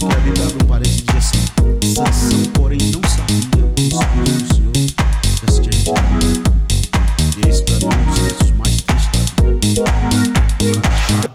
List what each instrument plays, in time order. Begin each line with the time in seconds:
0.00 analog polysynth F#3 C#4 D#4 A#4, closed hi-hat
0.11 fingered electric bass D#2, kick, clap, closed hi-hat
0.25 analog polysynth F#3 C#4 D#4 A#4
0.35 fingered electric bass A#1, analog polysynth F#3 C#4 D#4 A#4, open hi-hat
0.49 closed hi-hat
0.60 fingered electric bass D#2, kick, closed hi-hat
0.84 fingered electric bass A#1, open hi-hat
0.98 muted fingered electric bass stroke, closed hi-hat
1.09 fingered electric bass D#2, kick, clap, closed hi-hat
1.23 closed hi-hat
1.33 fingered electric bass A#1, open hi-hat
1.47 closed hi-hat
1.57 fingered electric bass G#1, analog polysynth G#3 B3 F#4 A#4, kick, closed hi-hat
1.82 fingered electric bass G#2, open hi-hat
1.95 analog polysynth G#3 B3 F#4 A#4, muted fingered electric bass stroke, closed hi-hat
2.06 fingered electric bass G#1, kick, clap, closed hi-hat
2.20 analog polysynth G#3 B3 F#4 A#4
2.30 fingered electric bass G#2, analog polysynth G#3 B3 F#4 A#4, open hi-hat
2.44 closed hi-hat
2.55 fingered electric bass G#1, kick, closed hi-hat
2.79 fingered electric bass G#2, open hi-hat
2.93 muted fingered electric bass stroke, closed hi-hat
3.04 fingered electric bass G#1, kick, clap, closed hi-hat
3.18 closed hi-hat
3.28 fingered electric bass G#2, open hi-hat
3.42 closed hi-hat
3.52 fingered electric bass C#2, analog polysynth E3 B3 D#4 F#4, kick, closed hi-hat
3.77 fingered electric bass C#3, open hi-hat
3.90 analog polysynth E3 B3 D#4 F#4, muted fingered electric bass stroke, closed hi-hat
4.01 fingered electric bass C#2, kick, clap, closed hi-hat
4.15 analog polysynth E3 B3 D#4 F#4
4.26 fingered electric bass C#3, analog polysynth E3 B3 D#4 F#4, open hi-hat
4.40 closed hi-hat
4.50 fingered electric bass C#2, kick, closed hi-hat
4.75 fingered electric bass C#3, open hi-hat
4.88 muted fingered electric bass stroke, closed hi-hat
4.99 fingered electric bass C#2, kick, clap, closed hi-hat
5.13 closed hi-hat
5.23 fingered electric bass F#1, open hi-hat
5.37 closed hi-hat
5.47 fingered electric bass F#2, analog polysynth F#3 B3 E4 G#4, kick, closed hi-hat
5.72 fingered electric bass F#1, open hi-hat
5.85 analog polysynth F#3 B3 E4 G#4, muted fingered electric bass stroke, closed hi-hat
5.97 fingered electric bass F#2, kick, clap, closed hi-hat
6.10 analog polysynth F#3 B3 E4 G#4
6.20 fingered electric bass F#1, analog polysynth F#3 B3 E4 G#4, open hi-hat
6.35 closed hi-hat
6.45 fingered electric bass F#2, kick, closed hi-hat
6.70 fingered electric bass F#1, open hi-hat
6.83 muted fingered electric bass stroke, closed hi-hat
6.94 fingered electric bass F#2, kick, clap, closed hi-hat
7.08 closed hi-hat
7.18 fingered electric bass D#2, open hi-hat
7.32 closed hi-hat
7.43 fingered electric bass D#2, analog polysynth F#3 C#4 D#4 A#4, kick, closed hi-hat
7.67 fingered electric bass A#1, open hi-hat
7.81 analog polysynth F#3 C#4 D#4 A#4, muted fingered electric bass stroke, closed hi-hat
7.92 fingered electric bass D#2, kick, clap, closed hi-hat
8.05 analog polysynth F#3 C#4 D#4 A#4
8.16 fingered electric bass A#1, analog polysynth F#3 C#4 D#4 A#4, open hi-hat
8.30 closed hi-hat
8.40 fingered electric bass D#2, kick, closed hi-hat
8.65 fingered electric bass A#1, open hi-hat
8.78 muted fingered electric bass stroke, closed hi-hat
8.89 fingered electric bass D#2, kick, clap, closed hi-hat
9.03 closed hi-hat
9.13 fingered electric bass A#1, open hi-hat
9.27 closed hi-hat
9.37 fingered electric bass G#1, analog polysynth G#3 B3 F#4 A#4, kick, closed hi-hat
9.62 fingered electric bass G#2, open hi-hat
9.75 analog polysynth G#3 B3 F#4 A#4, muted fingered electric bass stroke, closed hi-hat
9.87 fingered electric bass G#1, kick, clap, closed hi-hat
10.00 analog polysynth G#3 B3 F#4 A#4
10.11 fingered electric bass G#2, analog polysynth G#3 B3 F#4 A#4, open hi-hat
10.25 closed hi-hat
10.36 fingered electric bass G#1, kick, clap, closed hi-hat
10.49 closed hi-hat
10.60 fingered electric bass G#2, analog polysynth G#3 B3 F#4 A#4, open hi-hat
10.74 closed hi-hat
10.84 fingered electric bass G#1, kick, clap, closed hi-hat
10.98 closed hi-hat
11.09 fingered electric bass G#2, open hi-hat
11.22 analog polysynth G#3 B3 F#4, closed hi-hat